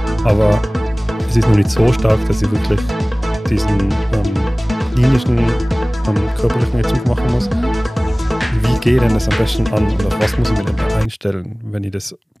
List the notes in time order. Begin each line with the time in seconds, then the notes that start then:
Already playing: A2 E3 A3 A4
0.07 A1 B3, closed hi-hat, open hi-hat
0.18 A1 E4, closed hi-hat
0.29 A3, kick, cross-stick, snare, closed hi-hat
0.41 A1 E3 A3 B3 A4
0.52 A1 E4, closed hi-hat, open hi-hat
0.64 A3, cross-stick, closed hi-hat
0.75 E3 A3 B3 A4, kick, cross-stick, closed hi-hat
0.86 A1 E4
0.97 A1 A3, snare, closed hi-hat, open hi-hat
1.09 E3 A3 B3 A4, cross-stick, closed hi-hat
1.20 E4, kick, snare, closed hi-hat
1.31 A1 A3
1.42 A1 E3 A3 B3 A4, cross-stick, snare, closed hi-hat, open hi-hat
1.54 E4, closed hi-hat
1.65 A3, kick, closed hi-hat
1.76 A1 E3 A3 B3 A4, cross-stick, snare
1.88 A1 E4, closed hi-hat, open hi-hat
1.99 A1 A3, closed hi-hat
2.10 E3 A3 B3 A4, kick, cross-stick, snare, closed hi-hat
2.21 A1 E4
2.32 A1 A3, closed hi-hat, open hi-hat
2.44 B3, cross-stick, closed hi-hat
2.55 E3 A3 E4 A4, kick, closed hi-hat
2.67 A1 A3, snare
2.77 A1 B3, cross-stick, closed hi-hat, open hi-hat
2.89 E3 A3 E4 A4, closed hi-hat
3.00 A3, kick, snare, closed hi-hat
3.12 A1 B3, cross-stick
3.22 A1 E3 A3 E4 A4, closed hi-hat, open hi-hat
3.34 A3, closed hi-hat
3.45 B3, kick, cross-stick, closed hi-hat, open hi-hat
3.57 A1 E3 A3 E4 A4, closed hi-hat
3.68 A1 A3, closed hi-hat, open hi-hat
3.79 A1 B3, cross-stick, closed hi-hat
3.90 E3 A3 E4 A4, kick, snare, closed hi-hat
4.02 A1 A3
4.13 A1 B3, cross-stick, closed hi-hat, open hi-hat
4.24 E4, closed hi-hat
4.35 E3 A3 A4, kick, closed hi-hat
4.47 A1 B3, cross-stick
4.58 A1 E4, snare, closed hi-hat, open hi-hat
4.70 E3 A3 A4, closed hi-hat
4.80 B3, kick, cross-stick, snare, closed hi-hat
4.92 A1 E4
5.03 A1 E3 A3 A4, snare, closed hi-hat, open hi-hat
5.15 B3, cross-stick, closed hi-hat
5.26 E4, kick, snare, closed hi-hat
5.37 A1 E3 A3 A4
5.47 A1 B3, cross-stick, closed hi-hat, open hi-hat
5.60 A1 E4, closed hi-hat
5.71 E3 A3 A4, kick, snare, closed hi-hat
5.82 A1 B3, cross-stick
5.93 A1 E4, closed hi-hat, open hi-hat
6.04 A3, closed hi-hat
6.16 E3 A3 B3 A4, kick, cross-stick, closed hi-hat
6.27 A1 E4, snare
6.39 A1 A3, closed hi-hat, open hi-hat
6.50 E3 A3 B3 A4, cross-stick, closed hi-hat
6.60 E4, kick, snare, closed hi-hat
6.73 A1 A3
6.84 A1 E3 A3 B3 A4, closed hi-hat, open hi-hat
6.95 E4, closed hi-hat
7.06 A3, kick, closed hi-hat, open hi-hat
7.17 A1 E3 A3 B3 A4, cross-stick, closed hi-hat
7.29 A1 A3, kick, snare, closed hi-hat, open hi-hat
7.40 A1 B3, closed hi-hat
7.51 A3, kick, cross-stick, closed hi-hat
7.63 A1 E3 A3 A4
7.74 A1 A4, snare, closed hi-hat, open hi-hat
7.85 E4, cross-stick, closed hi-hat
7.97 A2 E3 A3 A4, kick, cross-stick, closed hi-hat, crash, sub drop, shaker
8.08 A1 B3, shaker
8.19 A1 E4, snare, closed hi-hat, open hi-hat, shaker
8.30 E3 A3 A4, cross-stick, closed hi-hat, shaker
8.42 B3, kick, snare, clap, closed hi-hat, shaker
8.53 A1 E4, shaker
8.64 A1 E3 A3 A4, cross-stick, snare, closed hi-hat, open hi-hat, shaker
8.76 B3, closed hi-hat, shaker
8.86 E4, kick, closed hi-hat, shaker
8.98 A1 E3 A3 A4, cross-stick, snare, shaker
9.09 A1 B3, closed hi-hat, open hi-hat, shaker
9.21 A1 E4, closed hi-hat, shaker
9.32 E3 A3 A4, kick, cross-stick, snare, clap, closed hi-hat, shaker
9.43 A1 B3, shaker
9.54 A1 E4, closed hi-hat, open hi-hat, shaker
9.65 A3, cross-stick, closed hi-hat, shaker
9.77 E3 A3 B3 A4, kick, closed hi-hat, shaker
9.88 A1 E4, snare, shaker
9.99 A1 A3, cross-stick, closed hi-hat, open hi-hat, shaker
10.11 E3 A3 B3 A4, closed hi-hat, shaker
10.22 E4, kick, snare, clap, closed hi-hat, shaker
10.33 A1 A3, cross-stick, shaker
10.45 A1 E3 A3 B3 A4, closed hi-hat, open hi-hat, shaker
10.56 E4, closed hi-hat, shaker
10.67 A3, kick, cross-stick, closed hi-hat, open hi-hat, shaker
10.79 A1 E3 A3 B3 A4, clap, closed hi-hat, shaker
10.90 A1 E4, closed hi-hat, open hi-hat, shaker
11.01 A1 A3, cross-stick, closed hi-hat, shaker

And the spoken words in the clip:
aber es ist noch nicht so stark, dass ich wirklich diesen ähm, klinischen ähm, körperlichen Entzug machen muss. Mhm. Wie gehe ich denn das am besten an und auf was muss ich mir denn da einstellen, wenn ich das